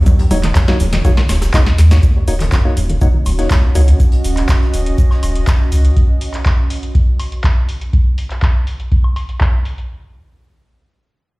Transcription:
0.06 D#2, kick, closed hi-hat, low conga, shaker
0.19 D#2, closed hi-hat
0.31 D#1 A#3 D#4 F#4 C#5, cross-stick, open hi-hat, low conga, shaker
0.43 D#3, snare, clap, closed hi-hat
0.55 F#2, kick, snare, clap, closed hi-hat, shaker
0.68 A#3 D#4 F#4 C#5, cross-stick, snare, low conga
0.80 D#1 C#2, open hi-hat, shaker
0.93 D#3, snare, closed hi-hat
1.05 C#3 A#3 D#4 F#4 C#5, kick, cross-stick, closed hi-hat, shaker
1.17 D#3, snare, high woodblock
1.29 D#1 C#2, snare, open hi-hat, high woodblock, shaker
1.41 cross-stick, snare, closed hi-hat, shaker
1.54 C#2 A#3 D#4 F#4 D#5, kick, snare, clap, open hi-hat, shaker
1.66 F2, snare
1.78 D#2, snare, open hi-hat, shaker
1.91 D#2 A#3 D#4 F#4 C#5, kick, snare, closed hi-hat, shaker
2.03 D#2 C#4, kick, closed hi-hat, shaker
2.16 D#2
2.28 D#1 A#3 D#4 F#4 C#5, open hi-hat, shaker
2.40 D#3, clap, closed hi-hat
2.52 F#2, kick, snare, clap, closed hi-hat, shaker
2.57 F#4
2.65 A#3 D#4 F#4 C#5
2.77 D#1 C#2, open hi-hat, shaker
2.90 D#3, closed hi-hat
3.01 C#3 A#3 D#4 F#4 C#5, kick, closed hi-hat, shaker
3.14 D#3
3.22 D#1 C#2 D#5, open hi-hat, high woodblock, shaker
3.39 A#3 D#4 F#4 C#5, snare, closed hi-hat
3.50 C#2, kick, snare, clap, closed hi-hat, shaker
3.63 F2
3.75 C#2 D#2 A#3 D#4 F#4 C#5, open hi-hat, shaker
3.88 D#2, closed hi-hat
4.00 kick, closed hi-hat, shaker
4.12 closed hi-hat
4.24 D#1, open hi-hat, shaker
4.37 clap, closed hi-hat
4.49 kick, snare, clap, closed hi-hat, shaker
4.62 snare
4.74 D#1, open hi-hat, shaker
4.86 closed hi-hat
4.98 kick, closed hi-hat, shaker
5.11 snare, high woodblock
5.23 D#1, open hi-hat, high woodblock, shaker
5.35 closed hi-hat
5.47 kick, snare, clap, closed hi-hat, shaker
5.72 C#2, open hi-hat, shaker
5.85 closed hi-hat
5.97 kick, closed hi-hat
6.21 open hi-hat
6.34 clap, closed hi-hat
6.46 kick, clap, closed hi-hat
6.70 open hi-hat
6.83 closed hi-hat
6.95 kick, closed hi-hat
7.20 open hi-hat, high woodblock
7.32 closed hi-hat
7.44 kick, clap, closed hi-hat
7.69 open hi-hat
7.81 closed hi-hat
7.93 kick, closed hi-hat
8.18 open hi-hat
8.30 clap, closed hi-hat
8.42 kick, clap, closed hi-hat
8.67 open hi-hat
8.80 closed hi-hat
8.92 kick, closed hi-hat
9.04 high woodblock
9.16 open hi-hat, high woodblock
9.29 closed hi-hat
9.41 kick, clap, closed hi-hat
9.65 open hi-hat
9.78 closed hi-hat

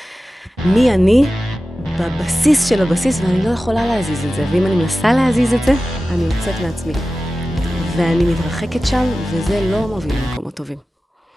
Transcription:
0.58 E1 E2
0.90 E1 E2
1.22 A1 A2
1.53 E1 E2
1.85 E1 E2
2.48 F1 F2
3.13 E1 E2
3.45 E1 E2
3.77 G1 G2
4.40 G1 G2
5.04 E1 E2
5.36 B1 B2
5.67 E1 E2, kick, crash
6.00 E1 E2
6.17 snare
6.30 A1 A2, kick, open hi-hat
6.62 E1 E2
6.94 E1 E2, kick, snare, open hi-hat
7.57 F1 F2, kick, open hi-hat
8.20 E1 E2, kick, open hi-hat
8.53 E1 E2
8.70 snare
8.83 G1 G2, kick, open hi-hat
9.47 A1 A2, kick, snare, open hi-hat
9.78 E1 E2
10.10 B1 B2, kick, open hi-hat

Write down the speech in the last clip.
מי אני, בבסיס של הבסיס, ואני לא יכולה להזיז את זה. ואם אני מנסה להזיז את זה, אני יוצאת מעצמי. ואני מתרחקת שם, וזה לא מוביל למקומות טובים.